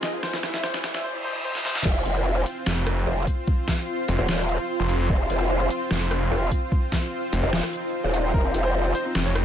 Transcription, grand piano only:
0.03 0.10 D#5 medium
0.13 0.20 F4 medium
0.23 0.30 C5 loud
0.34 0.40 E4 medium
0.43 0.50 E4 medium
0.54 0.60 E5 medium
0.64 0.70 C5 loud
0.74 0.80 E4 medium
0.84 0.91 E4 medium
0.94 1.01 E5 medium
1.04 1.11 C5 loud
1.15 1.21 E4 medium
1.24 1.31 C5 loud
1.35 1.41 E4 medium
1.45 1.51 C5 loud
1.55 1.62 E4 medium
1.65 1.72 C5 loud
1.76 1.82 E4 medium
8.34 8.41 A#4 loud
8.44 8.51 C4 medium
8.54 8.61 C4 medium
8.65 8.71 C5 medium
8.75 8.81 C4 medium
8.85 8.91 C4 medium
8.95 9.01 C5 loud
9.05 9.12 C4 medium
9.15 9.22 C4 medium
9.25 9.32 C#5 medium
9.35 9.42 C4 medium

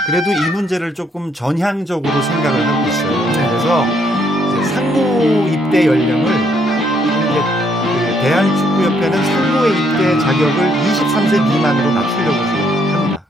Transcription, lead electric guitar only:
0.00 0.47 G5 loud
2.07 2.32 G4 medium
2.33 2.45 F4 medium
2.47 2.59 G4 medium
2.59 2.71 C5 medium
2.73 2.85 G4 medium
2.86 2.98 C5 medium
3.00 3.13 D5 medium
3.13 3.25 C#5 medium
3.27 3.39 C5 medium
3.39 3.64 D5 medium
3.66 4.66 D5 medium
6.27 6.52 G4 medium
6.54 6.68 F4 medium
6.68 6.79 G4 medium
6.81 6.92 C5 medium
6.94 7.06 G4 medium
7.08 7.19 C5 medium
7.22 7.34 D5 medium
7.34 7.45 C5 medium
7.46 7.60 C5 medium
7.60 7.84 D5 medium
7.85 8.86 D5 medium
9.17 9.42 A#4 medium
9.17 9.41 G5 medium
9.43 9.66 D#5 medium
9.43 9.67 G5 medium
9.69 9.92 D#5 medium
9.69 9.94 G5 medium
9.95 10.18 D5 medium
9.95 10.20 F5 medium
10.23 10.45 D5 medium
10.23 10.46 F5 medium
10.48 10.72 G4 medium
10.74 10.85 F4 medium
10.85 10.97 G4 medium
10.98 11.10 C5 medium
11.13 11.24 G4 medium
11.26 11.37 C5 medium
11.39 11.51 D5 medium
11.51 11.63 C#5 medium
11.65 11.79 C5 medium
11.79 12.02 D5 medium
12.04 13.05 D5 medium

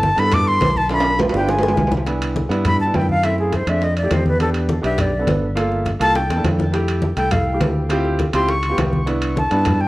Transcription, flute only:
0.00 0.21 A5 medium
0.19 0.35 B5 loud
0.34 0.49 D6 loud
0.48 0.79 C6 loud
0.77 0.91 A5 loud
0.93 1.19 B5 loud
1.36 1.52 G5 medium
1.50 1.93 G#5 medium
2.66 2.79 B5 medium
2.80 2.97 A5 medium
2.96 3.10 G5 medium
3.10 3.26 F5 loud
3.25 3.39 E5 medium
3.39 3.57 G#4 medium
3.56 3.71 C5 medium
3.69 3.85 E5 loud
3.84 3.97 D#5 medium
3.98 4.14 D5 medium
4.13 4.26 C5 medium
4.28 4.40 B4 medium
4.41 4.50 A4 medium
4.85 5.03 E5 medium
5.01 5.29 D5 medium
6.01 6.18 A5 loud
6.16 6.45 G5 medium
7.17 7.33 G5 medium
7.32 7.61 F5 medium
8.34 8.52 C6 medium
8.50 8.79 C#6 medium
9.38 9.82 A5 medium
9.81 9.87 G5 medium

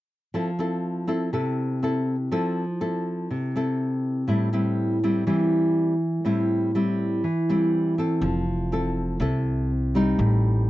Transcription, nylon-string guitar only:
0.34 1.30 F3 medium
0.34 0.49 C4 soft
0.34 0.49 E4 medium
0.34 0.49 A4 medium
0.59 1.04 C4 medium
0.59 1.05 E4 medium
0.59 1.05 A4 medium
1.07 1.29 C4 medium
1.07 1.29 E4 medium
1.07 1.29 A4 medium
1.33 2.29 C3 medium
1.33 1.78 C4 soft
1.33 1.79 E4 medium
1.33 1.79 A4 medium
1.83 2.14 C4 medium
1.83 2.15 E4 medium
1.83 2.15 A4 medium
2.31 3.28 F3 medium
2.31 2.63 C4 medium
2.31 2.63 E4 medium
2.31 2.64 A4 medium
2.81 3.51 C4 medium
2.81 3.51 E4 medium
2.81 3.51 A4 medium
3.31 4.26 C3 medium
3.56 4.25 C4 medium
3.56 4.25 E4 medium
3.56 4.26 A4 medium
4.28 5.24 A2 medium
4.28 4.49 G3 medium
4.28 4.49 C4 soft
4.28 4.49 E4 medium
4.53 4.98 G3 medium
4.53 4.98 C4 medium
4.53 4.99 E4 medium
5.03 5.24 G3 medium
5.03 5.24 C4 medium
5.03 5.24 E4 medium
5.27 6.23 E3 medium
5.27 5.93 G3 medium
5.27 5.93 C4 medium
5.27 5.93 E4 medium
6.25 7.21 A2 medium
6.25 6.71 G3 medium
6.25 6.71 C4 medium
6.25 6.71 E4 medium
6.75 7.24 G3 medium
6.75 7.24 C4 medium
6.75 7.24 E4 medium
7.24 8.20 E3 medium
7.49 7.94 G3 medium
7.49 7.94 C4 medium
7.49 7.95 E4 medium
7.98 8.43 C4 medium
7.98 8.44 E4 medium
7.98 8.44 A4 medium
8.23 9.19 F3 medium
8.72 9.17 C4 medium
8.72 9.17 E4 medium
8.72 9.18 A4 medium
9.20 10.16 C3 medium
9.20 9.70 C4 medium
9.20 9.69 E4 medium
9.20 9.70 A4 medium
9.95 10.70 G3 medium
9.95 10.70 C4 medium
9.95 10.70 D#4 medium
10.18 10.70 A2 medium

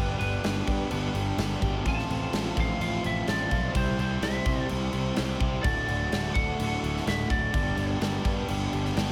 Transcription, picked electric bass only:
0.00 0.13 G1 medium
0.20 0.37 G1 medium
0.44 0.61 G1 medium
0.68 0.85 G2 medium
0.92 1.08 G1 medium
1.14 1.31 G1 medium
1.37 1.55 G1 loud
1.62 1.79 G#1 loud
1.85 2.02 A1 medium
2.09 2.26 A1 loud
2.33 2.50 A1 medium
2.58 2.74 A1 medium
2.80 2.97 A1 loud
3.05 3.22 A1 medium
3.28 3.45 A1 medium
3.52 3.69 B1 medium
3.76 3.92 C2 medium
3.99 4.16 C2 medium
4.21 4.39 C2 medium
4.46 4.63 C3 medium
4.71 4.87 C2 medium
4.93 5.10 C2 medium
5.18 5.35 C2 loud
5.41 5.58 C2 medium
5.64 5.81 D1 medium
5.89 6.05 D1 medium
6.12 6.29 D1 medium
6.35 6.52 D1 medium
6.59 6.76 D1 medium
6.83 7.00 D1 medium
7.07 7.24 D1 medium
7.30 7.47 D1 loud
7.54 7.71 G1 medium
7.77 7.94 G1 medium
8.00 8.18 G1 medium
8.25 8.42 G2 medium
8.49 8.66 G1 medium
8.73 8.90 G1 medium
8.96 9.12 G1 medium

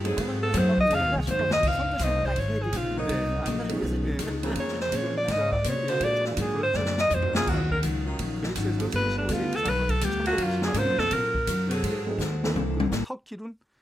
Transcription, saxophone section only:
0.05 0.52 F#3 loud
0.05 0.52 C4 medium
0.05 0.52 G#4 loud
0.05 0.52 A4 medium
0.53 0.70 F#3 medium
0.53 0.70 A3 medium
0.53 0.70 C4 medium
0.53 0.70 G#4 loud
1.99 2.55 F3 medium
1.99 2.56 C#4 medium
1.99 2.56 D#4 medium
1.99 2.55 C5 medium
2.97 3.44 F#3 medium
2.97 3.44 C4 medium
2.97 3.44 D#4 medium
2.97 3.44 A#4 loud
4.44 4.90 C#3 medium
4.44 4.90 A#3 medium
4.44 4.90 C4 medium
4.44 4.90 G#4 loud
5.89 6.36 D3 medium
5.89 6.35 G#3 medium
5.89 6.35 A#3 medium
5.89 6.35 F#4 loud
7.33 7.80 D#3 loud
7.33 7.80 F#3 medium
7.33 7.80 C#4 medium
7.33 7.81 F4 loud
8.07 8.54 D#3 loud
8.07 8.54 F#3 medium
8.07 8.53 C#4 medium
8.07 8.53 F4 loud
10.27 10.73 A#3 medium
10.27 10.73 C#4 loud
10.27 10.72 F4 loud
10.27 10.73 F#4 loud
11.72 12.18 F#3 loud
11.72 12.18 C4 loud
11.72 12.18 G#4 loud
11.72 12.18 A4 loud

